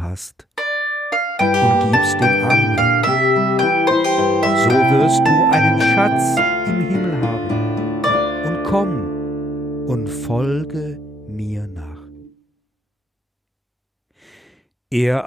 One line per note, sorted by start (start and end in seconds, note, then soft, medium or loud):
0.58 1.15 D5 medium
1.12 1.39 F5 medium
1.39 2.22 G2 soft
1.39 1.54 E4 soft
1.39 1.93 G5 medium
1.54 3.06 G4 soft
1.68 3.03 A#3 soft
1.93 3.06 D3 soft
1.93 3.03 D4 soft
1.93 2.22 A5 medium
2.22 2.51 G2 soft
2.22 2.49 G5 medium
2.50 2.78 A2 soft
2.50 2.76 G5 medium
2.78 3.06 A#2 soft
2.78 3.03 F5 medium
3.03 3.62 C3 soft
3.03 3.90 G4 soft
3.03 3.59 E5 medium
3.36 4.44 G3 soft
3.59 4.69 E3 soft
3.59 3.90 E4 soft
3.59 3.86 G5 medium
3.87 4.04 E4 soft
3.87 4.45 C5 medium
4.04 4.73 G4 soft
4.17 4.69 G2 soft
4.17 4.69 E4 soft
4.43 4.72 G3 soft
4.43 4.69 E5 medium
4.70 5.27 C3 medium
4.70 6.38 E4 medium
4.70 5.25 G5 medium
5.00 6.66 A3 soft
5.26 6.34 E3 soft
5.26 6.35 C4 soft
5.26 5.52 A5 medium
5.53 5.83 A2 medium
5.53 5.79 G5 medium
5.80 6.11 A#2 soft
5.80 6.36 G5 medium
6.11 6.38 C3 soft
6.37 8.04 D2 medium
6.37 7.21 F4 medium
6.37 7.71 F5 medium
6.67 7.76 A3 soft
6.94 8.06 D3 soft
6.94 7.48 D4 soft
7.23 8.01 F4 medium
7.49 8.04 A2 soft
7.49 8.00 D4 soft
7.77 8.00 A3 soft
8.04 12.20 D2 soft
8.04 12.22 D3 soft
8.04 12.14 D5 medium
8.09 12.24 A3 soft
8.09 12.26 D4 soft
8.13 12.28 F4 soft